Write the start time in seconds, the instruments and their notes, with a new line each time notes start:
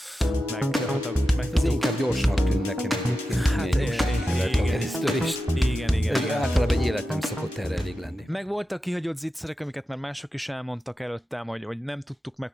0.21 analog synth bass C#2, fm electric piano D#4 E4 G#4 B4, kick, closed hi-hat
0.34 closed hi-hat
0.48 closed hi-hat
0.61 analog synth bass C#3, closed hi-hat
0.75 analog synth bass C#3, snare, clap
0.88 analog synth bass C#3, closed hi-hat
1.03 closed hi-hat
1.15 analog synth bass C#2, closed hi-hat
1.29 kick, closed hi-hat
1.43 closed hi-hat
1.56 analog synth bass C#2, fm electric piano D#4 E4 G#4 B4, kick, closed hi-hat
1.70 closed hi-hat
1.83 snare, clap
1.98 closed hi-hat
2.10 analog synth bass C2, open hi-hat
2.24 kick, closed hi-hat
2.37 analog synth bass B1, fm electric piano C#4 D#4 F#4 A#4, kick, closed hi-hat
2.51 closed hi-hat
2.65 closed hi-hat
2.78 analog synth bass B2, closed hi-hat
2.91 analog synth bass B2, snare, clap
3.05 analog synth bass B2, closed hi-hat
3.19 closed hi-hat
3.32 analog synth bass B1, closed hi-hat
3.46 kick, closed hi-hat
3.59 closed hi-hat
3.73 analog synth bass C#2, kick, closed hi-hat
3.87 closed hi-hat
4.00 analog synth bass A#1, fm electric piano F#5, snare, clap
4.14 closed hi-hat
4.27 analog synth bass F2, fm electric piano G#5, open hi-hat
4.41 closed hi-hat
4.53 analog synth bass E2, fm electric piano A#3 D#4 F#4 G#4, kick, closed hi-hat
4.67 closed hi-hat
4.81 closed hi-hat
4.94 analog synth bass E3, closed hi-hat
5.07 analog synth bass E3, snare, clap
5.21 analog synth bass E3, closed hi-hat
5.36 closed hi-hat
5.48 analog synth bass E2, closed hi-hat
5.62 kick, closed hi-hat
5.75 closed hi-hat
5.89 analog synth bass E2, kick, closed hi-hat
6.02 closed hi-hat
6.16 snare, clap
6.29 fm electric piano D#5 F#5, closed hi-hat
6.43 analog synth bass E2, fm electric piano B4 D#5, open hi-hat
6.56 fm electric piano G#4 B4, kick, closed hi-hat
6.70 analog synth bass D#2, fm electric piano A#3 C#4 D#4 E4, kick, closed hi-hat
6.77 fm electric piano G4
6.83 closed hi-hat
6.97 closed hi-hat
7.10 analog synth bass D#3, closed hi-hat
7.24 snare, clap
7.37 analog synth bass D#3, closed hi-hat
7.52 closed hi-hat
7.64 analog synth bass D#2, closed hi-hat
7.78 analog synth bass G2, kick, snare
8.05 analog synth bass D#2
8.18 analog synth bass D#2, high tom
8.32 analog synth bass D#3, mid tom
8.45 analog synth bass D#2, mid tom
8.59 fm electric piano A#3 C#4 D#4 G4, floor tom
8.72 analog synth bass E2, floor tom